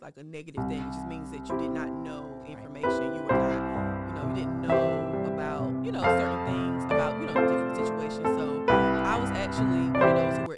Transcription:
0.57 C2
1.50 C4 E4 G4
2.83 C4 E4 G4 B4
3.29 C2 E4 G4 C5
3.75 G2
4.22 C3
4.68 E3 G4 C5 E5
5.13 G3
5.59 C3
6.02 F2 A4 F5
6.06 C5
6.46 C3
6.91 A3 D5
7.35 C4 F4 A4 C5
7.79 A3
8.24 C4 A4
8.68 C2 E4 G4 B4
9.14 G2
9.58 C3
9.95 D5
10.01 E3 E4 G4 C5

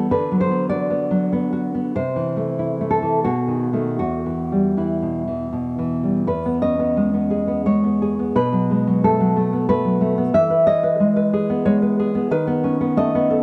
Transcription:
Already playing: G3 B3
0.11 D3 B4
0.32 F#3
0.41 C5
0.51 B3
0.69 F#4 D5
0.90 B3
1.11 F#3
1.33 B3
1.53 F#4
1.75 B3
1.96 C3 C5
2.16 E3
2.37 A3
2.59 E4
2.81 A3
2.91 A4
3.02 E3
3.24 B2 F#4
3.48 D#3
3.73 D#3 A3
3.99 E2 F#4
4.26 E3
4.52 G3
4.77 E3 E4
5.02 B2
5.28 E3
5.53 B2
5.79 E3
6.03 G3
6.27 E2 B4
6.46 B3
6.62 C#4 D#5
6.79 B3
6.97 G#3
7.14 B3
7.30 G#4
7.47 B3
7.66 G#3 C#5
7.84 B3
8.02 G#4
8.19 B3
8.35 B2 B4
8.53 F#3
8.70 G#3
8.87 F#3
9.04 A3 A4
9.20 F#3
9.36 A3
9.53 B3
9.69 A3 B4
9.85 F#3
10.01 A3
10.18 B3
10.34 E3 E5
10.50 B4
10.67 C#5 D#5
10.83 B4
11.00 G#3
11.16 B4
11.33 G#4
11.50 B3
11.65 G#3 C#5
11.82 B4
12.00 G#4
12.15 B3
12.31 D#3 B4
12.47 B3
12.64 C#4
12.81 B3
12.97 A3 D#5
13.15 B3
13.30 A4

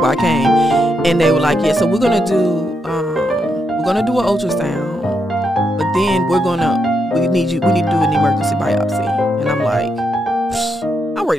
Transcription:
Already playing: D#3 C4 F4 C6
0.18 A#2 A#5
0.45 D3 A#3 F4 G5
0.70 D3 A#3 F4 F5
0.98 D3 A#3 F4
1.23 C3 D5
1.50 D#3 G#3 G#4 C5
1.64 D#5
1.77 A#2 D5
2.04 F3 A#3 G#4 F5
2.31 D#3 A#3 G4 D#5
2.87 A#4
3.16 C5
3.30 D5
3.42 D#3 A#3 D#5
3.69 F5
3.83 G5
3.97 A#2 F5
4.22 D#5
4.49 F3 A#3 D5
4.75 C5
5.03 G2 A#3 D#5
5.30 F5
5.44 G5
5.56 G#2 C4 G#5
5.81 A#5
5.95 C6
6.07 C3 A#5
6.33 G#5
6.58 A#2 C#4 G5
6.84 F5
7.11 C3 C4 D#5
7.62 G#2 C4 F5
7.87 G5
8.01 G#5
8.15 G#2 C#4 G5
8.41 F5
8.65 G#2 C4 D#5
8.92 F5
9.07 G5
9.18 A2 C4 C5
9.46 C#5
9.60 D#5
9.72 A#2 A#3 F5
9.98 G5
10.13 G#5
10.26 A#3 G5
10.54 F5
10.82 D#3 A#3 D#5

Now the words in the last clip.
why I came. And they were like, yeah, so we're gonna do um, we're gonna do an ultrasound, but then we're gonna we need you we need to do an emergency biopsy. And I'm like, I work